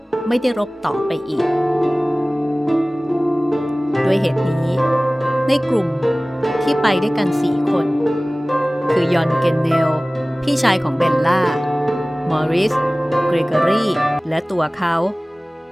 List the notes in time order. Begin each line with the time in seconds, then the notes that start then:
0.13 A4
0.90 A4
0.94 G4
1.32 G4
1.38 D3 F4 A4
1.75 G4
1.81 D4 F4
2.67 D4 E4
3.09 F4
3.52 D4 A4
3.94 C3 G4
4.36 C4 A4
4.77 E4 C5
4.85 D5
4.93 C5
5.20 C4 C5
5.63 E4
6.03 C4 A#4
6.43 D3 A4
6.53 A#4
6.57 A4
6.67 G4
6.72 A4
6.84 D4 A4
7.26 F4
7.67 D4 G4
8.00 A#4
8.06 F4 A4
8.49 D4 C5
8.82 C5
8.89 C3 A#4 C5
9.22 D5
9.30 C4 C5
9.71 E4 E5
10.15 C4
10.58 E4
11.00 C4 C5
11.43 D3 A4
11.88 C4 A4
12.30 F4
12.70 C4 C5
13.12 F4 C5
13.53 C4 D5
13.61 E5
13.68 D5
13.94 D3 D5